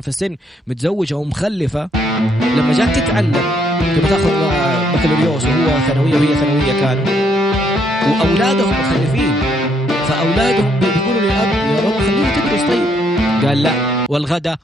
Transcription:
1.94 distorted electric guitar A2 A3, kick, crash
2.18 distorted electric guitar A2
2.40 distorted electric guitar B2 B3, snare, crash
2.87 distorted electric guitar E3 E4, kick, crash
3.11 distorted electric guitar A2
3.33 distorted electric guitar F3 F4, snare, crash
3.80 distorted electric guitar E3 E4, kick, crash
4.03 distorted electric guitar G3 G4, kick
4.27 snare, crash
4.49 distorted electric guitar F3 F4, kick
4.74 crash
4.96 distorted electric guitar A2 A3, kick
5.20 distorted electric guitar A2, snare, crash
5.43 distorted electric guitar B2 B3, kick
5.66 distorted electric guitar C3 C4, kick, crash
5.88 distorted electric guitar C3
6.11 distorted electric guitar D3 D4, crash
6.15 snare
6.60 distorted electric guitar G3 G4, kick, crash
6.83 distorted electric guitar C3
7.05 distorted electric guitar G3 G4, snare, crash
7.52 distorted electric guitar G3 G4, kick, crash
7.76 distorted electric guitar A3 A4, kick
8.01 snare, crash
8.22 distorted electric guitar G3 G4, kick
8.47 crash
8.71 distorted electric guitar C3 C4, kick
8.94 distorted electric guitar C3, snare, crash
9.18 distorted electric guitar D3 D4, kick
9.41 distorted electric guitar C3 C4, kick, crash
9.65 distorted electric guitar C3
9.88 distorted electric guitar D3 D4, snare, crash
10.35 distorted electric guitar G3 G4, kick, crash
10.57 distorted electric guitar C3
10.81 distorted electric guitar G3 G4, snare, crash
11.29 distorted electric guitar G3 G4, kick, crash
11.52 distorted electric guitar A3 A4, kick
11.77 snare, crash
11.99 distorted electric guitar G3 G4, kick
12.22 distorted electric guitar A2 A3, kick, crash
12.45 distorted electric guitar D3 D4
12.68 distorted electric guitar F3 F4, snare, crash
13.17 distorted electric guitar A2 A3, kick, crash
13.41 distorted electric guitar A2
13.65 distorted electric guitar B2 B3, snare, crash

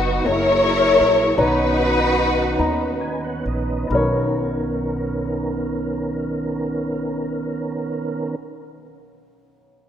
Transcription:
Already playing: upright bass F#1, tonewheel organ F#3 B3 D#4 B4, string section B3 D#4 F#4, upright piano B3 D#4 F#4 D#5
0.24 upright bass F#1, tonewheel organ F#3 A#3 E4 G#4, upright piano A#3 F#4 G#4 D#5, string section E4 A#4 C#5
0.32 upright piano E5
1.00 upright bass A#1
1.37 upright bass B1, upright piano B2 B3 D#4 C#5 A#5, tonewheel organ D#3 B3 C#4 B4, string section D#4 F#4
1.41 string section B4
2.58 upright bass D#2, upright piano B3 D#4 D#5 A#5
3.01 tonewheel organ G#5
3.25 tonewheel organ F#5
3.46 upright bass A#1, tonewheel organ D#5
3.87 upright bass B1, upright piano B1 B3 D#4
3.92 tonewheel organ D#3 B3 C#4 A#4, upright piano A#4 C#5

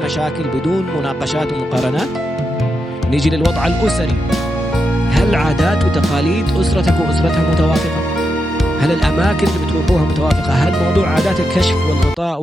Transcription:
Already playing: string section C3
0.01 clean electric guitar F2 C3 F3 A3 C4 F4, tine electric piano F2 C3 C4 F4 A4, string section A3 F4 A4, grand piano B4
0.44 tine electric piano C4 F4 B4, grand piano A4
0.87 clean electric guitar F3 A3 C4 F4, tine electric piano C4 F4 A4, grand piano B4
1.30 clean electric guitar F3 A3 C4 F4, tine electric piano C4 F4 A4, grand piano A4
1.73 clean electric guitar F2 C3 F3 A3 C4 F4, tine electric piano C4 F4 A4, snare
1.97 snare
2.15 tine electric piano C4 F4 C5, grand piano E5
2.39 high tom
2.58 clean electric guitar F3 A3 C4 F4, tine electric piano C4 F4 C5, mid tom
3.02 clean electric guitar F3 A3 C4 F4, tine electric piano C4 F4 B4, floor tom
3.24 floor tom
3.45 fingered electric bass A#1, clean electric guitar A#2 F3 A#3 C#4 F4, tine electric piano A#2 F3 A#3 C#4 F4 A#4, string section C#3 F3 A#3 F4, grand piano F5, violin section G#5, kick, floor tom, crash, tambourine
3.87 tine electric piano A#3 C#4 F4 A#4, clean electric guitar A#3 C#4 F4, grand piano D#5, tambourine
4.10 floor tom
4.29 clean electric guitar F3 A#3 C#4, tine electric piano A#3 C#4 F4 A#4, grand piano C#5, snare, tambourine
4.33 clean electric guitar F4
4.72 fingered electric bass A#1, tine electric piano A#3 C#4 F4 A#4, grand piano A#4, tambourine
5.16 tine electric piano A#3 C#4 F4 A#4, grand piano A#4, kick, floor tom, tambourine
5.39 tambourine
5.59 fingered electric bass F2, tine electric piano A#3 C#4 F4 C#5, clean electric guitar A#3 C#4 F4, grand piano D#5, tambourine
5.81 floor tom
6.01 clean electric guitar F3 A#3 C#4 F4, tine electric piano A#3 C#4 F4 A#4, snare, tambourine
6.45 fingered electric bass C#2, tine electric piano A#3 C#4 F4 A#4, clean electric guitar A#3 C#4 F4, tambourine
6.67 floor tom, tambourine
6.87 fingered electric bass D#2, tine electric piano A#2 A#3 D#4 F4 G4, clean electric guitar D#3 G3 A#3 D#4 F4, string section D#3 G3 A#3, grand piano F5, violin section A#5, floor tom, tambourine
7.29 tine electric piano A#3 D#4 F4 A#4, clean electric guitar D#4 F4, grand piano D#5, tambourine
7.34 clean electric guitar A#3
7.53 floor tom, tambourine
7.73 clean electric guitar G3 A#3 D#4 F4, tine electric piano A#3 D#4 F4 A#4, grand piano C#5, snare, tambourine
8.16 tine electric piano A#3 D#4 F4 G4, grand piano A#4, tambourine
8.59 tine electric piano A#3 D#4 F4 G4, grand piano A#4, kick, floor tom, tambourine
8.83 tambourine
9.02 fingered electric bass D#2, tine electric piano A#3 D#4 F4 G4, clean electric guitar A#3 D#4 F4, grand piano D#5, kick, tambourine
9.24 floor tom, tambourine
9.44 clean electric guitar G3 A#3 D#4 F4, tine electric piano A#3 D#4 F4 G4, snare, tambourine
9.87 fingered electric bass D#2, tine electric piano A#3 D#4 F4 A#4, clean electric guitar A#3 D#4 F4, kick, tambourine
10.10 floor tom, tambourine
10.30 clean electric guitar F2 C3 F3 A3 C4 F4, fingered electric bass F2, string section C3 F3 A3, tine electric piano C3 A3 C4 F4 A4, grand piano F5, violin section C6, kick, floor tom, tambourine
10.72 clean electric guitar F3 A3 C4 F4, tine electric piano A3 C4 F4 C5, grand piano D#5, tambourine
10.95 floor tom
11.15 clean electric guitar F3 A3 C4 F4, tine electric piano A3 C4 F4 G4, grand piano C5, snare, tambourine
11.58 fingered electric bass F2, tine electric piano A3 C4 F4 A4, grand piano A4, tambourine
12.01 tine electric piano A3 C4 F4 A4, grand piano A4, kick, floor tom, tambourine

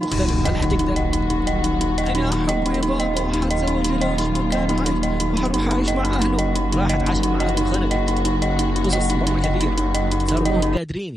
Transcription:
0.03 closed hi-hat
0.11 detuned saw bass D#1, string section D#3 F#3 A#3 F#4, synth bell D#4, closed hi-hat, crash, impact
0.28 synth bell D#4, closed hi-hat
0.45 synth bell D#5, closed hi-hat
0.62 synth bell D#4, closed hi-hat
0.71 closed hi-hat
0.79 synth bell D#4, closed hi-hat
0.96 synth bell D#5, closed hi-hat
1.13 synth bell D#4, closed hi-hat
1.30 synth bell D#4, closed hi-hat
1.47 synth bell D#5, closed hi-hat
1.64 synth bell D#4, closed hi-hat
1.81 synth bell D#4, closed hi-hat
1.98 synth bell D#5, closed hi-hat
2.06 closed hi-hat
2.15 synth bell D#4, closed hi-hat
2.32 synth bell D#4, closed hi-hat
2.49 synth bell D#5, closed hi-hat
2.66 synth bell D#4, closed hi-hat
2.74 closed hi-hat
2.83 synth bell D#4, string section F4, closed hi-hat
3.00 synth bell D#5, closed hi-hat
3.17 synth bell D#4, closed hi-hat
3.34 synth bell D#4, closed hi-hat
3.42 closed hi-hat
3.51 synth bell D#5, closed hi-hat
3.67 synth bell D#4, closed hi-hat
3.84 synth bell D#4, closed hi-hat
4.01 synth bell D#5, closed hi-hat
4.18 synth bell D#4, closed hi-hat
4.35 synth bell D#4, closed hi-hat
4.52 synth bell D#5, closed hi-hat
4.69 synth bell D#4, closed hi-hat
4.78 closed hi-hat
4.86 synth bell D#4, closed hi-hat
5.03 synth bell D#5, closed hi-hat
5.20 synth bell D#4, closed hi-hat
5.37 synth bell D#4, closed hi-hat
5.45 closed hi-hat
5.54 detuned saw bass F#1, string section C#3 F#4, synth bell D#4, closed hi-hat
5.71 synth bell D#4, closed hi-hat
5.88 synth bell D#5, closed hi-hat
6.05 synth bell D#4, closed hi-hat
6.13 closed hi-hat
6.22 synth bell D#4, closed hi-hat
6.39 synth bell D#5, closed hi-hat
6.55 synth bell D#4, closed hi-hat
6.72 synth bell D#4, closed hi-hat
6.89 synth bell D#5, closed hi-hat
7.06 synth bell D#4, closed hi-hat
7.23 synth bell D#4, closed hi-hat
7.40 synth bell D#5, closed hi-hat
7.49 closed hi-hat
7.57 synth bell D#4, closed hi-hat
7.74 synth bell D#4, closed hi-hat
7.91 synth bell D#5, closed hi-hat
8.08 synth bell D#4, closed hi-hat
8.17 closed hi-hat
8.25 synth bell D#4, closed hi-hat
8.42 synth bell D#5, closed hi-hat
8.59 synth bell D#4, closed hi-hat
8.76 synth bell D#4, closed hi-hat
8.84 closed hi-hat
8.93 synth bell D#5, closed hi-hat
9.10 synth bell D#4, closed hi-hat
9.27 synth bell D#4, closed hi-hat
9.44 synth bell D#5, closed hi-hat
9.61 synth bell D#4, closed hi-hat
9.78 synth bell D#4, closed hi-hat
9.94 synth bell D#5, closed hi-hat
10.11 synth bell D#4, closed hi-hat
10.20 closed hi-hat
10.28 synth bell D#4, closed hi-hat, swell
10.37 closed hi-hat
10.45 synth bell D#5, closed hi-hat
10.62 synth bell D#4, closed hi-hat

